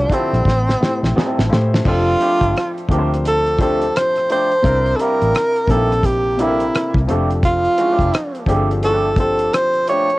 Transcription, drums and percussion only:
0.10 kick, closed hi-hat
0.34 cross-stick, closed hi-hat
0.45 kick, snare
0.69 snare
0.83 snare
1.04 snare
1.18 snare
1.39 snare
1.53 snare
1.74 snare
1.85 kick, crash
2.21 closed hi-hat
2.41 kick, closed hi-hat
2.57 cross-stick, closed hi-hat
2.78 closed hi-hat
2.89 kick, closed hi-hat
3.14 cross-stick, closed hi-hat
3.25 closed hi-hat
3.46 closed hi-hat
3.59 kick, closed hi-hat
3.82 closed hi-hat
3.96 cross-stick, closed hi-hat
4.16 cross-stick, closed hi-hat
4.30 closed hi-hat
4.52 closed hi-hat
4.64 kick, closed hi-hat
4.86 closed hi-hat
4.99 closed hi-hat
5.22 closed hi-hat
5.35 cross-stick, closed hi-hat
5.56 closed hi-hat
5.67 kick, closed hi-hat
5.92 cross-stick, closed hi-hat
6.03 kick, closed hi-hat
6.39 closed hi-hat
6.60 closed hi-hat
6.75 cross-stick, closed hi-hat
6.94 kick, cross-stick
7.09 closed hi-hat
7.30 closed hi-hat
7.43 kick, closed hi-hat
7.65 closed hi-hat
7.78 closed hi-hat
7.99 kick, closed hi-hat
8.14 cross-stick, closed hi-hat
8.35 closed hi-hat
8.46 kick, closed hi-hat
8.71 closed hi-hat
8.83 closed hi-hat
9.16 kick, closed hi-hat
9.39 closed hi-hat
9.53 cross-stick, closed hi-hat
9.74 closed hi-hat
9.88 closed hi-hat
10.10 closed hi-hat

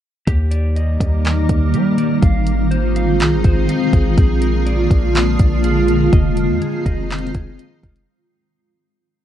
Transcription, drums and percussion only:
0.27 kick, closed hi-hat
0.51 closed hi-hat
0.76 closed hi-hat
1.00 kick, closed hi-hat
1.25 clap, closed hi-hat
1.49 kick, closed hi-hat
1.74 closed hi-hat
1.98 closed hi-hat
2.22 kick, closed hi-hat
2.47 closed hi-hat
2.71 closed hi-hat
2.96 closed hi-hat
3.20 clap, closed hi-hat
3.44 kick, closed hi-hat
3.69 closed hi-hat
3.93 kick, closed hi-hat
4.18 kick, closed hi-hat
4.42 closed hi-hat
4.67 closed hi-hat
4.91 kick, closed hi-hat
5.15 clap, closed hi-hat
5.39 kick, closed hi-hat
5.64 closed hi-hat
5.88 closed hi-hat
6.13 kick, closed hi-hat
6.37 closed hi-hat
6.62 closed hi-hat
6.86 kick, closed hi-hat
7.10 clap, closed hi-hat
7.18 closed hi-hat
7.27 closed hi-hat
7.34 kick, closed hi-hat
7.59 closed hi-hat
7.83 kick, closed hi-hat
7.96 closed hi-hat

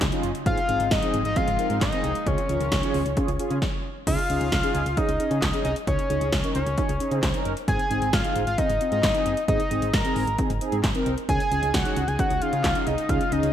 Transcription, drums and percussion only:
0.01 kick, snare, clap, closed hi-hat
0.12 closed hi-hat
0.23 closed hi-hat
0.35 closed hi-hat
0.46 kick, closed hi-hat
0.57 closed hi-hat
0.69 closed hi-hat
0.80 closed hi-hat
0.91 kick, snare, closed hi-hat
1.02 closed hi-hat
1.14 closed hi-hat
1.25 closed hi-hat
1.36 kick, closed hi-hat
1.48 closed hi-hat
1.59 closed hi-hat
1.70 closed hi-hat
1.81 kick, snare, clap, closed hi-hat
1.92 closed hi-hat
2.04 closed hi-hat
2.15 closed hi-hat
2.27 kick, closed hi-hat
2.38 closed hi-hat
2.49 closed hi-hat
2.60 closed hi-hat
2.72 kick, snare, closed hi-hat
2.83 closed hi-hat
2.94 open hi-hat
3.06 closed hi-hat
3.17 kick, closed hi-hat
3.28 closed hi-hat
3.39 closed hi-hat
3.51 closed hi-hat
3.62 kick, snare
4.07 kick, closed hi-hat, crash
4.18 closed hi-hat
4.30 closed hi-hat
4.41 closed hi-hat
4.52 kick, snare, closed hi-hat
4.63 closed hi-hat
4.75 closed hi-hat
4.86 closed hi-hat
4.97 kick, closed hi-hat
5.09 closed hi-hat
5.20 closed hi-hat
5.31 closed hi-hat
5.42 kick, snare, clap, closed hi-hat
5.54 closed hi-hat
5.65 closed hi-hat
5.76 closed hi-hat
5.87 kick, closed hi-hat
5.99 closed hi-hat
6.10 closed hi-hat
6.21 closed hi-hat
6.32 kick, snare, closed hi-hat
6.44 closed hi-hat
6.55 closed hi-hat
6.66 closed hi-hat
6.78 kick, closed hi-hat
6.89 closed hi-hat
7.00 closed hi-hat
7.11 closed hi-hat
7.23 kick, snare, clap, closed hi-hat
7.34 closed hi-hat
7.45 closed hi-hat
7.57 closed hi-hat
7.68 kick, closed hi-hat
7.79 closed hi-hat
7.91 closed hi-hat
8.02 closed hi-hat
8.13 kick, snare, closed hi-hat
8.24 closed hi-hat
8.36 closed hi-hat
8.47 closed hi-hat
8.58 kick, closed hi-hat
8.70 closed hi-hat
8.81 closed hi-hat
8.92 closed hi-hat
9.03 kick, snare, clap, closed hi-hat
9.15 closed hi-hat
9.26 closed hi-hat
9.37 closed hi-hat
9.48 kick, closed hi-hat
9.60 closed hi-hat
9.71 closed hi-hat
9.82 closed hi-hat
9.94 kick, snare, closed hi-hat
10.05 closed hi-hat
10.16 open hi-hat
10.27 closed hi-hat
10.38 kick, closed hi-hat
10.50 closed hi-hat
10.61 closed hi-hat
10.72 closed hi-hat
10.84 kick, snare, clap, closed hi-hat
10.95 closed hi-hat
11.06 closed hi-hat
11.18 closed hi-hat
11.29 kick, closed hi-hat
11.40 closed hi-hat
11.52 closed hi-hat
11.63 closed hi-hat
11.74 kick, snare, closed hi-hat
11.85 closed hi-hat
11.97 closed hi-hat
12.08 closed hi-hat
12.19 kick, closed hi-hat
12.30 closed hi-hat
12.42 closed hi-hat
12.53 closed hi-hat
12.64 kick, snare, clap, closed hi-hat
12.75 closed hi-hat
12.87 closed hi-hat
12.98 closed hi-hat
13.09 kick, closed hi-hat
13.21 closed hi-hat
13.32 closed hi-hat
13.43 closed hi-hat

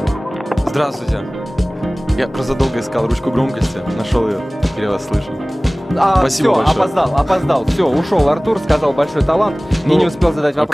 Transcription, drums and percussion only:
0.07 kick, closed hi-hat, muted conga
0.34 muted conga
0.46 closed hi-hat
0.58 kick, closed hi-hat, high conga
0.97 closed hi-hat
1.08 kick, closed hi-hat, muted conga, low conga
1.46 closed hi-hat
1.58 kick, closed hi-hat, high conga
1.83 high conga
1.97 closed hi-hat
2.09 kick, closed hi-hat, muted conga
2.36 muted conga
2.48 closed hi-hat
2.60 kick, snare, closed hi-hat, high conga
2.98 closed hi-hat, low conga
3.11 kick, closed hi-hat, muted conga
3.36 low conga
3.49 closed hi-hat
3.61 kick, snare, closed hi-hat, high conga
3.86 snare, high conga
4.00 closed hi-hat
4.11 kick, closed hi-hat, muted conga
4.38 muted conga
4.50 closed hi-hat
4.63 kick, snare, closed hi-hat, high conga
5.02 closed hi-hat
5.13 kick, closed hi-hat, muted conga, low conga
5.51 closed hi-hat
5.64 kick, snare, closed hi-hat, high conga
5.91 high conga
6.02 closed hi-hat
6.15 kick, closed hi-hat, muted conga
6.41 muted conga
6.54 closed hi-hat
6.67 kick, snare, closed hi-hat, high conga
7.05 closed hi-hat, low conga
7.18 kick, closed hi-hat, muted conga
7.43 low conga
7.55 closed hi-hat
7.68 kick, snare, closed hi-hat, high conga
7.94 snare, high conga
8.07 closed hi-hat
8.19 kick, closed hi-hat, muted conga
8.46 muted conga
8.57 closed hi-hat
8.69 kick, snare, closed hi-hat, high conga
9.09 closed hi-hat
9.20 kick, closed hi-hat, muted conga, low conga
9.59 closed hi-hat
9.70 kick, snare, closed hi-hat, high conga
9.95 snare, high conga
10.09 closed hi-hat
10.21 kick, closed hi-hat, muted conga

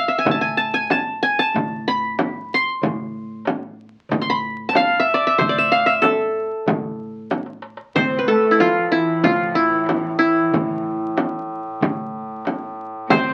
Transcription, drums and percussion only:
0.25 darbuka dum, frame drum
0.59 darbuka ka
0.90 darbuka tek, frame drum
1.55 darbuka dum, frame drum
1.71 darbuka ka
2.19 darbuka tek, frame drum
2.34 darbuka ka
2.82 darbuka dum, frame drum
2.99 darbuka ka
3.15 darbuka ka
3.45 darbuka tek, frame drum
4.09 darbuka dum, frame drum
4.26 darbuka ka
4.43 darbuka ka
4.73 darbuka tek, frame drum
4.91 darbuka ka
5.38 darbuka dum, frame drum
5.54 darbuka ka
5.71 darbuka ka
6.02 darbuka tek, frame drum
6.52 darbuka ka
6.66 darbuka dum, frame drum
6.82 darbuka ka
6.99 darbuka ka
7.31 darbuka tek, frame drum
7.46 darbuka ka
7.62 darbuka tek
7.77 darbuka ka
7.95 darbuka dum, frame drum
8.59 darbuka tek, frame drum
9.24 frame drum, darbuka dum
9.39 darbuka ka
9.86 darbuka tek, frame drum
10.51 darbuka dum, frame drum
11.17 darbuka tek, frame drum
11.64 darbuka ka
11.80 darbuka dum, frame drum
11.96 darbuka ka
12.45 darbuka tek, frame drum
12.62 darbuka ka
12.93 darbuka ka
13.09 darbuka dum, frame drum

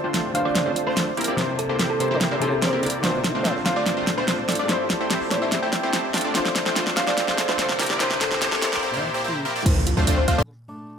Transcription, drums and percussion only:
0.14 snare, closed hi-hat
0.35 closed hi-hat
0.55 snare, closed hi-hat
0.76 closed hi-hat
0.97 snare, closed hi-hat
1.17 closed hi-hat
1.21 closed hi-hat
1.24 closed hi-hat
1.38 snare, closed hi-hat
1.59 closed hi-hat
1.79 snare, closed hi-hat
2.00 closed hi-hat
2.21 snare, closed hi-hat
2.42 closed hi-hat
2.62 snare, closed hi-hat
2.83 closed hi-hat
2.86 closed hi-hat
2.90 closed hi-hat
3.04 snare, closed hi-hat
3.24 snare, closed hi-hat
3.45 snare, closed hi-hat
3.66 snare, closed hi-hat
3.86 snare, closed hi-hat
4.07 snare, closed hi-hat
4.28 snare, closed hi-hat
4.49 snare, closed hi-hat, open hi-hat
4.55 closed hi-hat
4.69 snare, closed hi-hat
4.90 snare, closed hi-hat
5.10 snare, closed hi-hat
5.31 snare, closed hi-hat
5.52 snare, closed hi-hat
5.73 snare, closed hi-hat
5.93 snare, closed hi-hat
6.14 snare, closed hi-hat, open hi-hat
6.21 closed hi-hat
6.35 snare, closed hi-hat
6.45 snare
6.56 snare, closed hi-hat
6.66 snare
6.76 snare, closed hi-hat
6.87 snare
6.97 snare, closed hi-hat
7.07 snare
7.18 snare, closed hi-hat
7.28 snare
7.38 snare, closed hi-hat
7.49 snare
7.59 snare, closed hi-hat
7.69 snare
7.79 snare, closed hi-hat, open hi-hat
7.86 snare, closed hi-hat
8.00 snare, closed hi-hat
8.11 snare
8.21 snare, closed hi-hat
8.31 snare
8.42 snare, closed hi-hat
8.52 snare
8.62 snare, closed hi-hat
8.73 snare
9.66 kick, closed hi-hat, crash
9.87 closed hi-hat
10.07 closed hi-hat
10.28 closed hi-hat

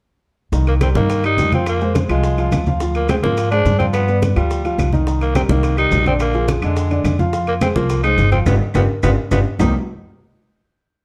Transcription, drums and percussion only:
0.53 high bongo, high conga, maracas
0.67 high bongo, high conga, high timbale, maracas
0.81 high bongo, high conga, high timbale, claves, maracas
0.95 high bongo, high conga, maracas
1.10 high bongo, high conga, high timbale, maracas
1.24 high bongo, high conga, high timbale, claves, maracas
1.38 high bongo, low bongo, high conga, low timbale, maracas
1.52 high conga, high timbale, maracas
1.66 high bongo, high conga, high timbale, claves, maracas
1.81 high bongo, high conga, maracas
1.95 high bongo, high conga, high timbale, maracas
2.09 high bongo, high conga, high timbale, claves, maracas
2.24 high bongo, high conga, maracas
2.38 high bongo, high conga, high timbale, maracas
2.52 high bongo, low bongo, high conga, high timbale, claves, maracas
2.66 high conga, maracas
2.80 high bongo, high conga, maracas
2.94 high bongo, high conga, high timbale, maracas
3.09 high bongo, high conga, high timbale, claves, maracas
3.23 high conga, maracas
3.37 high bongo, high conga, high timbale, maracas
3.51 high bongo, high conga, high timbale, claves, maracas
3.66 high bongo, low bongo, high conga, maracas
3.79 high conga, high timbale, maracas
3.93 high bongo, high conga, high timbale, claves, maracas
4.08 high bongo, high conga, maracas
4.22 high bongo, high conga, high timbale, maracas
4.36 high bongo, high conga, high timbale, claves, maracas
4.51 high bongo, high conga, maracas
4.65 high bongo, high conga, high timbale, maracas
4.78 high bongo, low bongo, high conga, high timbale, claves, maracas
4.93 high conga, maracas
5.07 high bongo, high conga, maracas
5.21 high bongo, high conga, high timbale, maracas
5.35 high bongo, high conga, high timbale, claves, maracas
5.49 high bongo, high conga, maracas
5.63 high bongo, high conga, high timbale, maracas
5.77 high bongo, high conga, high timbale, claves, maracas
5.91 high bongo, low bongo, high conga, low timbale, maracas
6.05 high conga, high timbale, maracas
6.20 high bongo, high conga, high timbale, claves, maracas
6.34 high bongo, high conga, maracas
6.48 high bongo, high conga, high timbale, maracas
6.62 high bongo, high conga, high timbale, claves, maracas
6.76 high bongo, high conga, maracas
6.91 high bongo, high conga, high timbale, maracas
7.05 high bongo, low bongo, high conga, high timbale, claves, maracas
7.19 high conga, maracas
7.33 high bongo, high conga, maracas
7.47 high bongo, high conga, high timbale, maracas
7.61 high bongo, high conga, high timbale, claves, maracas
7.76 high bongo, high conga, maracas
7.90 high bongo, high conga, high timbale, maracas
8.04 high bongo, high conga, high timbale, claves, maracas
8.18 high bongo, low bongo, high conga, maracas
8.32 high conga, high timbale, maracas
8.46 low bongo, high conga, high timbale, claves, maracas
8.74 low bongo, high conga, high timbale, claves, maracas
9.03 low bongo, high conga, high timbale, claves, maracas
9.31 low bongo, high conga, high timbale, claves, maracas
9.60 low bongo, low conga, low timbale, claves, maracas

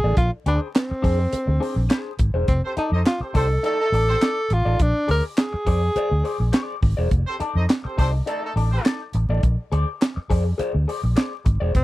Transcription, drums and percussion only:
0.17 kick, closed hi-hat
0.46 closed hi-hat
0.75 snare, clap, closed hi-hat
1.04 kick, open hi-hat
1.33 closed hi-hat
1.63 open hi-hat
1.90 snare, clap, closed hi-hat
2.19 kick, closed hi-hat
2.48 kick, closed hi-hat
2.77 closed hi-hat
3.06 snare, clap, closed hi-hat
3.35 kick, open hi-hat
3.64 closed hi-hat
3.94 open hi-hat
4.21 snare, clap, closed hi-hat
4.50 closed hi-hat
4.79 kick, closed hi-hat
5.09 open hi-hat
5.37 snare, clap, closed hi-hat
5.67 kick, open hi-hat
5.96 closed hi-hat
6.25 open hi-hat
6.53 snare, clap, closed hi-hat
6.82 kick, open hi-hat
7.11 kick, closed hi-hat
7.40 closed hi-hat
7.70 snare, clap, closed hi-hat
7.98 kick, open hi-hat
8.27 closed hi-hat
8.57 open hi-hat
8.85 snare, clap, closed hi-hat
9.13 closed hi-hat
9.43 kick, closed hi-hat
9.72 closed hi-hat
10.02 snare, clap, closed hi-hat
10.30 kick, open hi-hat
10.59 closed hi-hat
10.89 open hi-hat
11.17 snare, clap, closed hi-hat
11.46 kick, closed hi-hat
11.75 kick, closed hi-hat

